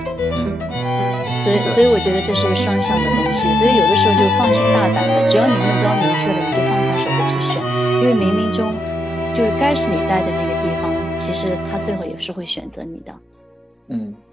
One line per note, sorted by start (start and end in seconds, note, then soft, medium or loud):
0.05 0.10 C5 soft
0.18 0.63 E2 soft
0.18 0.31 B4 medium
0.32 0.40 D5 soft
0.45 0.53 G3 soft
0.60 0.65 E5 soft
0.72 1.17 B2 soft
0.72 1.28 B4 soft
0.72 0.85 F#5 medium
0.85 1.15 G5 medium
0.99 1.07 G3 soft
1.13 1.25 E5 medium
1.26 1.70 B2 soft
1.26 1.54 A4 soft
1.26 2.30 F#5 medium
1.53 1.61 A3 soft
1.53 1.81 B4 soft
1.80 2.24 E2 soft
1.80 2.07 A4 soft
2.06 2.14 G3 soft
2.06 2.32 G4 soft
2.32 2.77 G2 medium
2.32 3.40 B4 medium
2.32 2.47 D5 medium
2.46 2.74 F#5 medium
2.59 2.67 B3 soft
2.73 2.86 G5 medium
2.85 3.30 D2 medium
2.85 2.99 A5 medium
2.98 3.28 B5 medium
3.12 3.20 B3 soft
3.26 3.38 G5 medium
3.39 3.83 D2 medium
3.39 3.93 A4 medium
3.39 4.45 A5 medium
3.65 3.73 C4 soft
3.92 4.35 G2 soft
3.92 4.19 G4 medium
4.17 4.25 B3 soft
4.17 4.43 B4 medium
4.43 4.98 A2 medium
4.43 4.97 E4 medium
4.43 4.56 C5 medium
4.43 4.95 C5 medium
4.57 4.85 D5 medium
4.83 4.94 E5 medium
4.95 5.48 A#2 medium
4.95 6.55 D#4 medium
4.95 5.47 C#5 medium
4.95 5.08 F#5 medium
5.08 5.16 G5 medium
5.36 5.47 E5 medium
5.48 6.00 B2 medium
5.48 5.99 B4 medium
5.48 5.53 D#5 medium
5.61 5.87 F#5 medium
5.88 6.02 G5 medium
6.01 6.53 D#3 soft
6.01 6.53 A4 medium
6.01 6.13 A5 medium
6.14 6.22 B5 medium
6.41 6.54 F#5 medium
6.53 7.07 C3 medium
6.53 7.62 E4 soft
6.53 7.07 G4 medium
6.53 6.68 E5 medium
6.66 6.94 G5 medium
6.95 7.07 A5 medium
7.08 7.61 C#3 soft
7.08 7.61 F#4 soft
7.08 7.20 A#5 medium
7.20 7.28 G#5 medium
7.49 7.55 F#5 medium
7.62 8.18 B2 soft
7.62 8.21 F#4 soft
7.62 8.18 F#4 soft
7.62 8.07 D#5 medium
8.05 8.18 E5 soft
8.18 8.76 F#2 soft
8.18 8.48 D#4 soft
8.18 8.55 F#4 soft
8.18 8.76 D#5 soft
8.77 11.85 E2 soft
8.77 11.85 E4 soft
8.77 11.85 G4 soft
8.77 11.85 E5 medium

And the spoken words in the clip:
嗯，所以所以我觉得这是个双向的东西，所以有的时候就放心大胆的，只要你目标明确了，你就放开手的去选，因为冥冥中就是该是你待的那个地方，其实他最后也是会选择你的。嗯，